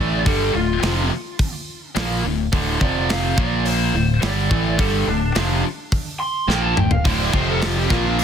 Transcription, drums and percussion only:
0.26 kick loud
0.26 open hi-hat medium
0.83 snare loud
0.83 open hi-hat medium
1.39 kick loud
1.39 open hi-hat medium
1.96 snare loud
1.96 open hi-hat medium
2.53 kick loud
2.53 open hi-hat medium
2.81 kick loud
3.09 snare loud
3.09 open hi-hat medium
3.38 kick loud
3.65 open hi-hat medium
4.22 snare loud
4.22 open hi-hat medium
4.51 kick loud
4.79 kick loud
4.79 open hi-hat medium
5.35 snare loud
5.35 open hi-hat medium
5.92 kick loud
5.92 open hi-hat medium
6.50 snare medium
6.77 mid tom medium
6.91 floor tom medium
7.05 kick loud
7.05 open hi-hat medium
7.33 kick loud
7.62 snare loud
7.62 open hi-hat medium
7.90 kick loud
7.90 snare soft
8.19 open hi-hat medium

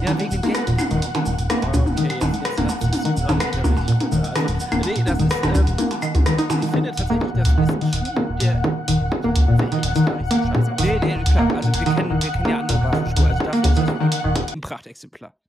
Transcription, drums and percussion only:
0.07 closed hi-hat medium
0.07 high tom soft
0.07 percussion blips medium
0.07 cabasa medium
0.20 closed hi-hat soft
0.31 cabasa medium
0.43 closed hi-hat soft
0.43 high tom soft
0.43 cabasa soft
0.55 cross-stick medium
0.55 closed hi-hat medium
0.55 percussion blips soft
0.55 cabasa medium
0.67 closed hi-hat soft
0.67 cabasa soft
0.79 high tom soft
0.79 cabasa medium
0.79 percussion blips medium
0.91 closed hi-hat soft
0.91 cabasa soft
1.02 closed hi-hat medium
1.02 cabasa soft
1.15 closed hi-hat soft
1.15 high tom soft
1.15 percussion blips medium
1.26 cabasa medium
1.39 closed hi-hat soft
1.39 cabasa soft
1.50 cross-stick medium
1.50 closed hi-hat medium
1.50 high tom soft
1.50 cabasa soft
1.62 closed hi-hat soft
1.62 percussion blips soft
1.74 percussion blips medium
1.74 cabasa medium
1.86 high tom soft
1.86 cabasa soft
1.97 closed hi-hat medium
1.97 cabasa medium
2.10 closed hi-hat soft
2.10 percussion blips medium
2.21 high tom soft
2.21 percussion blips medium
2.21 cabasa medium
2.34 closed hi-hat soft
2.34 cabasa soft
2.45 cross-stick medium
2.45 closed hi-hat medium
2.45 cabasa soft
2.57 closed hi-hat soft
2.57 high tom soft
2.57 cabasa soft
2.69 percussion blips soft
2.69 cabasa medium
2.81 closed hi-hat soft
2.81 cabasa soft
2.93 closed hi-hat medium
2.93 high tom soft
2.93 cabasa soft
3.05 closed hi-hat soft
3.17 cabasa medium
3.29 closed hi-hat soft
3.29 high tom soft
3.29 percussion blips medium
3.29 cabasa soft
3.40 cross-stick medium
3.40 closed hi-hat medium
3.40 cabasa medium
3.40 percussion blips medium
3.53 closed hi-hat soft
3.64 high tom soft
3.64 percussion blips medium
3.64 cabasa medium
3.77 percussion blips soft
3.77 cabasa soft
3.88 closed hi-hat medium
3.88 cabasa soft
4.00 closed hi-hat soft
4.00 high tom soft
4.12 cabasa medium
4.24 closed hi-hat soft
4.24 cabasa soft
4.36 cross-stick medium
4.36 closed hi-hat medium
4.36 high tom soft
4.36 percussion blips medium
4.36 cabasa soft
4.48 closed hi-hat soft
4.48 cabasa soft
4.60 cabasa medium
4.72 closed hi-hat soft
4.72 high tom soft
4.72 cabasa soft
4.72 percussion blips medium
4.83 closed hi-hat medium
4.83 percussion blips soft
4.83 cabasa medium
4.96 closed hi-hat soft
5.07 high tom soft
5.07 cabasa medium
5.19 closed hi-hat soft
5.19 cabasa soft
5.31 cross-stick loud
5.31 closed hi-hat medium
5.31 cabasa soft
5.43 cross-stick medium
5.43 closed hi-hat soft
5.43 high tom soft
5.43 percussion blips medium
5.43 cabasa soft
5.55 percussion blips medium
5.55 cabasa medium
5.67 closed hi-hat soft
5.67 cabasa soft
5.78 closed hi-hat medium
5.78 high tom soft
5.78 cabasa medium
5.91 closed hi-hat soft
5.91 percussion blips soft
5.91 cabasa soft
6.02 cabasa medium
6.02 percussion blips medium
6.15 closed hi-hat soft
6.15 high tom soft
6.15 cabasa soft
6.26 cross-stick medium
6.26 closed hi-hat medium
6.26 cabasa soft
6.38 closed hi-hat soft
6.38 cabasa soft
6.50 high tom soft
6.50 percussion blips medium
6.50 cabasa medium
6.62 closed hi-hat soft
6.62 cabasa soft
6.74 kick loud
6.97 open hi-hat medium
7.21 kick loud
7.45 open hi-hat medium
7.69 kick loud
7.81 open hi-hat soft
7.93 open hi-hat medium
8.05 open hi-hat soft
8.17 kick loud
8.40 open hi-hat medium
8.64 kick loud
8.88 open hi-hat medium
9.12 kick loud
9.36 open hi-hat loud
9.59 kick loud
9.72 open hi-hat soft
9.83 open hi-hat loud
9.96 open hi-hat soft
10.07 kick loud
10.31 open hi-hat medium
10.55 kick loud
10.78 open hi-hat loud
11.02 kick loud
11.26 open hi-hat loud
11.50 kick loud
11.62 open hi-hat soft
11.74 open hi-hat loud
11.86 open hi-hat soft
11.97 kick loud
12.21 open hi-hat loud
12.45 kick loud
12.69 open hi-hat medium
12.93 kick loud
13.16 open hi-hat medium
13.40 kick loud
13.53 open hi-hat soft
13.64 open hi-hat loud
13.77 open hi-hat soft
13.88 kick loud
14.12 open hi-hat medium
14.36 kick loud
14.36 closed hi-hat medium
14.48 closed hi-hat soft

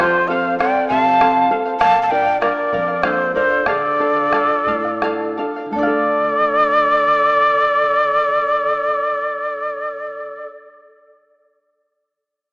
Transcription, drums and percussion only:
0.00 bombo rim medium
0.00 bombo low medium
0.60 bombo rim medium
0.91 bombo low medium
1.06 bombo rim soft
1.21 bombo rim medium
1.66 bombo rim soft
1.81 bombo rim medium
1.81 bombo low medium
2.42 bombo rim medium
2.73 bombo low medium
2.88 bombo rim soft
3.03 bombo rim medium
3.50 bombo rim soft
3.66 bombo rim medium
3.66 bombo low medium
4.33 bombo rim medium
4.50 bombo rim soft
4.67 bombo low medium
5.02 bombo rim medium
5.38 bombo rim soft
5.75 bombo low medium

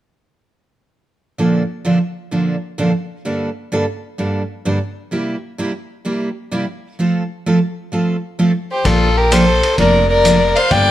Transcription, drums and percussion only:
8.85 kick soft
8.85 ride medium
9.32 hi-hat pedal medium
9.32 ride medium
9.63 ride medium
9.78 kick soft
9.78 ride soft
10.25 hi-hat pedal soft
10.25 ride medium
10.56 ride soft
10.71 kick soft
10.71 ride medium

